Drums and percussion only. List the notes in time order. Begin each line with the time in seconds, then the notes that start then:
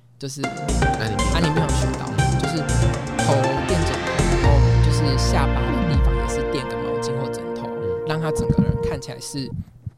0.43 kick, closed hi-hat, high bongo
0.57 closed hi-hat
0.68 open hi-hat, high bongo
0.82 cross-stick, cowbell, high conga
0.94 kick, closed hi-hat
1.07 closed hi-hat, high bongo
1.19 open hi-hat, cowbell
1.32 closed hi-hat, high bongo
1.44 kick, closed hi-hat
1.56 cross-stick, cowbell, high bongo, high conga
1.69 open hi-hat
1.82 closed hi-hat
1.94 kick, closed hi-hat, high bongo
2.07 closed hi-hat
2.18 open hi-hat, high bongo, high conga
2.32 closed hi-hat
2.43 kick, closed hi-hat, high bongo
2.57 closed hi-hat
2.69 open hi-hat
2.81 closed hi-hat, cowbell, high bongo, high conga
2.94 kick, closed hi-hat
3.07 closed hi-hat, high bongo
3.19 open hi-hat, cowbell
3.31 closed hi-hat, high bongo
3.44 kick, closed hi-hat
3.57 high conga
3.68 kick, open hi-hat, high bongo
3.82 closed hi-hat
3.94 kick, closed hi-hat, high bongo
4.07 kick, closed hi-hat
4.19 kick, open hi-hat, high bongo, high conga
4.32 kick, closed hi-hat
4.44 kick, crash
5.69 mid tom
5.82 floor tom
5.94 kick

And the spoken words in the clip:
就是安宁病安宁病房学到的，就是头垫枕头，然后就是下巴的地方也是垫个毛巾或枕头，让他整个人看起来是